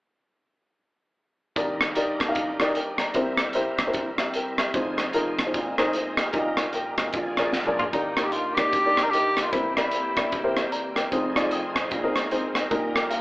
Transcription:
1.56 D#2 D#3 G3 D4 D#4 G4 A#4 D5, kick, closed hi-hat
1.81 cross-stick, closed hi-hat
1.95 D#4 G4 A#4 D5, closed hi-hat
2.20 kick, cross-stick, closed hi-hat
2.28 D#4 G4 A#4 F5
2.35 kick, closed hi-hat
2.60 D#4 G4 A#4 D5, cross-stick, closed hi-hat
2.75 A#4 G5, closed hi-hat
2.98 D5 A#5, cross-stick, closed hi-hat
3.14 C2 C3 G3 C4 E4 G4 A#4 C5, kick, closed hi-hat
3.37 cross-stick, closed hi-hat
3.53 E4 G4 A#4 C5, closed hi-hat
3.78 kick, cross-stick, closed hi-hat
3.87 E4 G4 A#4 C5
3.93 kick, closed hi-hat
4.18 G4 E5, cross-stick, closed hi-hat
4.34 A#4 G5, closed hi-hat
4.58 G4 E5, cross-stick, closed hi-hat
4.74 F1 F2 F3 D#4 F4 G#4 C5, kick, closed hi-hat
4.98 cross-stick, closed hi-hat
5.13 D#4 F4 G#4 A#4, closed hi-hat
5.39 kick, cross-stick, closed hi-hat
5.46 D#4 F4 G#4 C5
5.54 A#1 A#2 G#3 A#4, kick, closed hi-hat
5.78 D#4 G#4 A#4 C5, cross-stick, closed hi-hat
5.93 D#4 C5, closed hi-hat
6.17 G4 D#5, cross-stick, closed hi-hat
6.33 A#1 A#2 G3 A#3 D#4 G4 A#4 D#5, kick, closed hi-hat
6.57 cross-stick, closed hi-hat
6.73 A#4 G5, closed hi-hat
6.98 G4 D#5, kick, cross-stick, closed hi-hat
7.13 A#1 A#2 F3 D4 G#4, kick, closed hi-hat
7.37 F4 G#4 A#4 D5, cross-stick, closed hi-hat
7.53 snare
7.66 F4 G#4 A#4 D5, mid tom
7.79 F4, floor tom
7.91 D#2 D#3 A#3 D4 D#4 G4 A#4 D5, kick, closed hi-hat
8.17 D#4 G4 A#4 D#5, cross-stick, closed hi-hat
8.24 G4
8.32 F4, closed hi-hat
8.54 D#4 G4 A#4, kick, cross-stick, closed hi-hat
8.58 D5
8.73 kick, closed hi-hat
8.85 D#4 G4 A#4 D5
8.97 cross-stick, closed hi-hat
9.03 A#4
9.11 D#4 G4 A#4 D#5, closed hi-hat
9.37 cross-stick, closed hi-hat
9.43 F4
9.52 C2 C3 E3 A#3 C4 E4 G4 A#4 C5, kick, closed hi-hat
9.76 E4 G4 A#4 D5, cross-stick, closed hi-hat
9.91 closed hi-hat
10.16 E4 G4 A#4 D5, kick, cross-stick, closed hi-hat
10.32 kick, closed hi-hat
10.44 E4 G4 A#4 C5
10.56 cross-stick, closed hi-hat
10.72 D5 A#5, closed hi-hat
10.96 A#4 G5, cross-stick, closed hi-hat
11.11 F1 F2 F3 C4 D#4 F4 G#4 C5, kick, closed hi-hat
11.36 D#4 F4 G#4 D5, cross-stick, closed hi-hat
11.51 G5 D#6, closed hi-hat
11.76 C5 G#5, kick, cross-stick, closed hi-hat
11.91 A#1 A#2 G#3 A#4, kick, closed hi-hat
12.04 C4 D#4 G#4 A#4
12.16 cross-stick, closed hi-hat
12.31 C4 D#4 G#4 C5, closed hi-hat
12.55 cross-stick, closed hi-hat
12.70 A#1 A#2 G3 A#3 D#4 G4 A#4, kick, closed hi-hat
12.95 A#4 G5, cross-stick, closed hi-hat
13.10 F5, closed hi-hat

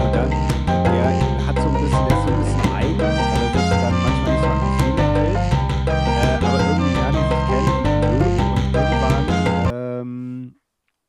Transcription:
Already playing: C2 G4 C5 D#5 G5
0.13 D3 D#3 A#3, cowbell, high conga, long guiro
0.31 high conga, low agogo, claves
0.49 cowbell, high conga, low timbale, short guiro
0.67 F2 G4 C5 D#5 G5, cowbell, high conga, short guiro
0.85 G3 G#3 F4 G#4 C5 F5 G#5, cowbell, high conga, low conga, low agogo, long guiro, claves
1.04 G4 C5 G5, high conga, low conga
1.20 C2, cowbell, high conga, low timbale, low agogo, short guiro
1.39 short guiro
1.56 G3 C4 D#4, cowbell, high conga, low agogo, long guiro, claves
1.75 A#4 A#5, high conga
1.92 C5 D#5 G5 C6, cowbell, high conga, low timbale, low agogo, short guiro
2.10 G1 B4 F5 G5 B5, cowbell, high conga, high timbale, low agogo, short guiro, claves
2.22 high timbale
2.27 F3 B3 D4, cowbell, high conga, low agogo, long guiro
2.35 high timbale
2.47 low timbale
2.59 low timbale
2.63 C2, cowbell, low conga, low agogo, short guiro, claves
2.71 low timbale
2.81 cowbell, low conga, low timbale, low agogo, short guiro
2.95 low timbale
2.99 D#3 D#4 G4 D#5 G5, cowbell, high conga, long guiro
3.17 A#3 A#4 A#5, high conga, low agogo
3.35 cowbell, high conga, low timbale, short guiro
3.53 F2 G#3 G#4 F5 G#5, cowbell, high conga, short guiro
3.71 cowbell, high conga, low conga, low agogo, long guiro
3.89 C4 C5 D5 C6 D6, high conga, low conga
4.07 C2, cowbell, high conga, low timbale, low agogo, short guiro
4.25 D#3 D#4 C5 D#5 C6, high conga, short guiro
4.43 cowbell, high conga, low agogo, long guiro
4.62 G3 G4 G5, high conga
4.79 C4 C5 C6, cowbell, high conga, low timbale, low agogo, short guiro
4.97 G1 D3 D4 D5, cowbell, high conga, low agogo, short guiro
5.15 cowbell, high conga, low agogo, long guiro
5.34 F3 F4 F5, high conga
5.51 C2 G3 G4 G5, cowbell, high conga, low timbale, low agogo, short guiro
5.69 cowbell, high conga, low agogo, short guiro
5.87 D#3 D#4 G4 D#5 G5, cowbell, high conga, long guiro
6.05 A#3 A#4 A#5, high conga, low agogo
6.23 cowbell, high conga, low timbale, short guiro
6.41 F2 G#3 G#4 F5 G#5, cowbell, high conga, short guiro
6.59 cowbell, high conga, low conga, low agogo, long guiro
6.78 C4 C5 D5 C6 D6, high conga
6.94 C2, cowbell, high conga, low timbale, low agogo, short guiro
7.12 D#3 D#4 C5 D#5 C6, high conga, short guiro
7.30 cowbell, high conga, low agogo, long guiro
7.49 G3 G4 G5, high conga
7.67 C4 C5 C6, cowbell, high conga, low timbale, low agogo, short guiro
7.84 G1 D3 D4 D5, cowbell, high conga, low agogo, short guiro
8.03 cowbell, high conga, low agogo, long guiro
8.20 F3 F4 F5, high conga
8.38 C2 G3 G4 G5, cowbell, low conga, low timbale, low agogo, short guiro
8.56 cowbell, low conga, low agogo, short guiro
8.74 D#3 D#4 G4 D#5 G5, cowbell, high conga, long guiro
8.92 A#3 A#4 A#5, high conga, low agogo, claves
9.10 cowbell, high conga, low timbale, short guiro
9.28 F2 G#3 G#4 F5 G#5, cowbell, high conga, short guiro
9.46 cowbell, high conga, low conga, low agogo, long guiro, claves
9.64 C4 C5 D5 C6 D6, high conga, low conga

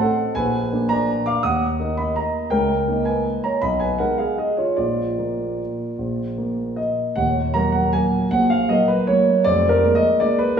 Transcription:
Already playing: C4 D#4
0.00 A4 F#5
0.35 A#1 B4 G#5
0.72 A#3 D4
0.89 D5 A#5
1.26 F5 D6
1.43 D#2 F#5 D#6
1.80 A#3 D#4
1.97 D#5 B5
2.16 D#5 A#5
2.50 C#2 A#4 G5
2.87 A#3 D#4
3.05 B4 G#5
3.44 C#5 A#5
3.62 B1 D#5 B5
3.80 B4 G#5
3.98 G#3 D#4 A#4 F#5
4.18 G#4 F5
4.38 G#4 D#5
4.57 F4 C#5
4.76 A#1 F4 D5
5.18 A#3
5.99 A#1
6.38 A#3
6.76 D#5
7.16 D#1 D#2 F#5
7.54 F#3 A#3 A#5
7.72 F#5
7.93 F#3 A#3 G#5
8.31 A#1 A#2 F#5
8.50 F5
8.69 F#3 A#3 D#5
8.88 B4
9.07 F#3 A#3 C#5
9.44 F1 F2 D5
9.69 A#4
9.84 G#3 A#3
9.95 D#5
10.20 G#3 A#3 D5
10.39 B4

